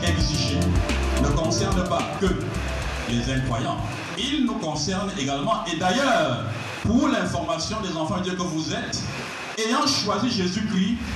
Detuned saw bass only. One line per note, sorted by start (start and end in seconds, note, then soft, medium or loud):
0.07 0.15 F2 medium
0.34 0.81 F2 medium
0.89 1.36 C2 medium
1.44 1.73 A2 medium
1.72 1.80 F2 medium
2.54 3.01 C2 medium
3.09 3.56 G1 medium
4.20 4.37 C2 medium
4.47 4.56 G#1 medium
4.75 5.21 G#1 medium
5.30 5.76 D#1 medium
5.85 6.14 C2 medium
6.12 6.21 G#1 medium
6.95 7.41 D2 medium
7.50 7.97 A1 medium
8.60 8.77 D2 medium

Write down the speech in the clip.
exigée ne concerne pas que les incroyants. Il nous concerne également. Et d'ailleurs, pour l'information des enfants de Dieu que vous êtes, ayant choisi Jésus-Christ,